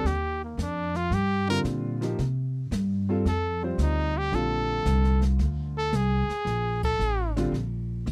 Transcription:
0.04 upright bass D#2, trumpet G4, brush sweep, snare
0.44 trumpet A#3
0.57 upright bass F2, snare, hi-hat pedal
0.62 trumpet D4
0.95 trumpet F4, snare
1.10 upright bass G2, trumpet G4, brush sweep, snare
1.48 grand piano D3 G3 C4 F4, trumpet A#4
1.64 upright bass A#2, snare, hi-hat pedal
2.01 grand piano F3 A#3 D#4 G4, snare
2.19 upright bass C3, brush sweep, snare
2.71 upright bass G2, snare, hi-hat pedal
3.09 grand piano G3 C4 F4 A4
3.25 upright bass F2, trumpet A4, brush sweep, snare
3.62 grand piano G3 C4 F4 C5, trumpet C4
3.78 upright bass D2, snare, hi-hat pedal
3.82 trumpet D#4
4.18 trumpet G4
4.32 upright bass A#1, grand piano D3 G3 C4 F4, trumpet A4, brush sweep, snare
4.85 upright bass C2, snare, hi-hat pedal
5.04 snare
5.22 snare
5.39 upright bass D2, brush sweep, snare
5.78 trumpet A4
5.92 upright bass C2, trumpet G#4, snare, hi-hat pedal
6.29 muted upright bass stroke, snare
6.45 upright bass A#1, brush sweep, snare
6.83 trumpet A4, kick, ride
6.99 upright bass A1, hi-hat pedal
7.36 grand piano D3 G3 C4 F4, snare
7.52 upright bass A#1, brush sweep, snare
8.06 upright bass D2, hi-hat pedal, high tom

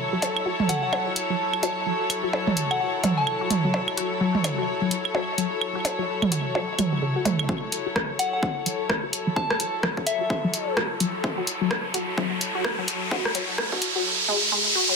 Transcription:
Already playing: string section F#3 E4 A4 C#5, synth texture A4
0.13 synth pluck F#3
0.22 closed hi-hat, percussion blips
0.36 claves
0.46 synth pluck F#4
0.60 mid tom
0.69 synth pluck F#3, synth bell F#5, closed hi-hat
0.83 synth bell F#5
0.93 percussion blips, claves
1.07 synth pluck F#4
1.16 closed hi-hat
1.30 synth pluck F#3
1.53 claves
1.63 synth pluck F#4, synth bell A5, closed hi-hat, percussion blips
1.86 synth pluck F#3
2.10 closed hi-hat, claves
2.24 synth pluck F#4
2.33 percussion blips
2.47 synth pluck F#3, mid tom
2.57 closed hi-hat
2.71 synth bell F#5, claves
2.80 synth pluck F#4
3.04 synth pluck F#3, closed hi-hat, mid tom, percussion blips
3.17 synth bell A5
3.27 claves
3.41 synth pluck F#4
3.50 closed hi-hat, mid tom
3.65 synth pluck F#3
3.74 percussion blips
3.88 claves
3.97 synth pluck F#4, closed hi-hat
4.21 synth pluck F#3
4.35 mid tom
4.44 closed hi-hat, percussion blips, claves
4.58 synth pluck F#4
4.82 synth pluck F#3
4.91 closed hi-hat
5.05 claves
5.14 synth pluck F#4, percussion blips
5.38 synth pluck F#3, closed hi-hat
5.61 claves
5.75 synth pluck F#4
5.85 closed hi-hat, percussion blips
5.99 synth pluck F#3
6.22 mid tom, claves
6.32 synth pluck F#4, closed hi-hat
6.55 synth pluck F#3, percussion blips
6.78 synth pluck F#3, closed hi-hat, mid tom, claves
6.93 synth pluck F#3
7.02 synth pluck C#3
7.16 synth pluck F#4
7.25 synth pluck A3, closed hi-hat, mid tom, percussion blips
7.39 claves
7.49 synth pluck F#3, synth texture A4, kick, riser
7.72 closed hi-hat
7.86 synth pluck F#4
7.96 kick, cross-stick
8.10 synth pluck F#3
8.19 synth bell F#5, closed hi-hat
8.33 synth bell F#5
8.42 synth pluck F#4, kick
8.66 synth pluck F#3, closed hi-hat
8.90 kick, cross-stick
9.03 synth pluck F#4
9.13 closed hi-hat
9.27 synth pluck F#3
9.36 synth bell A5, kick
9.50 synth bell A5, cross-stick
9.60 synth pluck F#4, closed hi-hat
9.83 synth pluck F#3, kick, cross-stick
9.97 kick
10.06 synth bell E5, closed hi-hat
10.21 synth pluck F#4
10.30 kick
10.44 synth pluck F#3
10.54 closed hi-hat
10.77 synth pluck F#4, kick, cross-stick
11.00 synth pluck F#3, closed hi-hat
11.24 kick
11.38 synth pluck F#4
11.47 closed hi-hat
11.61 synth pluck F#3
11.71 kick, cross-stick
11.94 synth pluck F#4, closed hi-hat
12.17 synth pluck F#3, kick
12.41 closed hi-hat
12.55 synth pluck F#4
12.64 kick, cross-stick
12.78 synth pluck F#3
12.88 closed hi-hat
13.11 synth pluck F#4, kick
13.25 cross-stick
13.35 synth pluck F#3, closed hi-hat
13.58 kick, cross-stick
13.72 synth pluck F#4, kick
13.82 closed hi-hat
13.96 synth pluck F#3
14.28 synth pluck G#3
14.52 synth pluck G#3
14.75 synth pluck F#4
14.89 synth pluck F#3

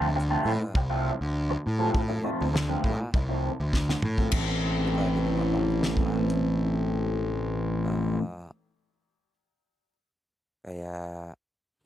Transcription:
0.01 picked electric bass D2
0.16 muted overdriven electric guitar stroke
0.31 overdriven electric guitar F3 A3 C4 F4
0.45 picked electric bass A2
0.75 picked electric bass C2, muted overdriven electric guitar stroke, kick
0.90 overdriven electric guitar F3 A3 C4 F4
1.21 picked electric bass D2
1.50 muted overdriven electric guitar stroke
1.67 picked electric bass A2
1.79 overdriven electric guitar F3 A3 C4 F4
1.94 picked electric bass A2, kick
2.09 muted overdriven electric guitar stroke
2.24 overdriven electric guitar F3 A3 C4 F4
2.41 picked electric bass D2
2.54 muted overdriven electric guitar stroke, snare
2.69 overdriven electric guitar F3 A3 C4 F4
2.84 picked electric bass A2, kick
3.14 picked electric bass C2, muted overdriven electric guitar stroke, kick
3.29 overdriven electric guitar F3 A3 C4 F4
3.60 picked electric bass D2
3.73 kick, snare
3.89 muted overdriven electric guitar stroke, snare
4.02 picked electric bass A2, mid tom
4.18 overdriven electric guitar F3 A3 C4 F4, kick
4.32 picked electric bass A1, overdriven electric guitar A2 E3 C4, kick, crash
4.36 overdriven electric guitar E4 A4
5.83 snare
5.97 kick

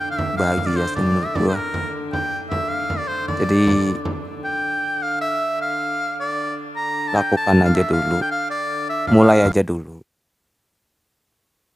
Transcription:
Already playing: hurdy-gurdy D3, shawm G5
0.11 shawm F5
0.19 shawm E5, frame drum
0.37 shawm F5, frame drum
0.58 frame drum
0.66 shawm D5
0.76 shawm C5
0.95 shawm D5, frame drum
1.25 shawm E5
1.35 shawm D5, frame drum
1.48 shawm C5
1.55 shawm A#4, frame drum
1.74 frame drum
2.13 shawm G5, frame drum
2.50 shawm E5, frame drum
2.69 shawm F5, frame drum
2.90 frame drum
2.98 shawm D5
3.08 shawm C5
3.28 shawm D5, frame drum
3.67 frame drum
4.05 frame drum
4.25 frame drum
4.44 hurdy-gurdy D3, shawm G5
5.02 shawm F5
5.21 shawm E5
5.61 shawm F5
6.20 shawm D5
6.76 shawm A#5
7.08 shawm A5
7.16 shawm G5
7.37 shawm A5
7.65 shawm F5
7.75 shawm E5
7.93 shawm F5
8.22 shawm G5
8.31 shawm F5
8.51 shawm D5
8.90 shawm E5
9.07 hurdy-gurdy D3, shawm F5, frame drum
9.14 shawm E5
9.21 shawm F5
9.45 frame drum

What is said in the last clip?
bahagia sih menurut gue jadi lakukan aja dulu mulai aja dulu.